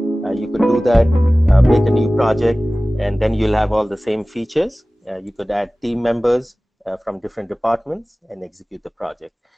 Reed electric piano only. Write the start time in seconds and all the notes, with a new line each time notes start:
Already playing: A3 C#4 E4 G#4
0.59 A3 C#4 E4 B4
1.61 B3 D#4
1.67 F#4 G#4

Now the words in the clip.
Uh, you could do that, uh, make a new project, and then you'll have all the same features. Uh, you could add team members from different departments and execute the project.